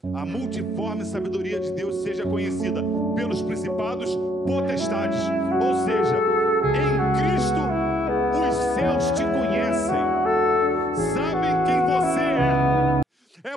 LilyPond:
<<
  \new Staff \with { instrumentName = "Alto saxophone" } { \time 3/4 \key fis \minor \tempo 4 = 83 r2. | r2. | cis'8 e'4 fis'8 a'4 | gis'8 fis'4 e'8 b4 |
cis'8 e'4 fis'8 a'8 r8 | gis'8 fis'4 e'8 b4 | }
  \new Staff \with { instrumentName = "Grand piano" } { \time 3/4 \key fis \minor fis,8 a8 e'8 fis'8 cis''8 fis'8 | fis,8 a8 d'8 fis'8 cis''8 fis'8 | fis,8 gis8 cis'8 fis'8 gis'8 fis'8 | cis,8 gis8 b8 e'8 gis'8 e'8 |
e,8 gis8 b8 d'8 fis'8 d'8 | a,,8 e8 b8 cis'8 cis,8 <cis' dis'>8 | }
>>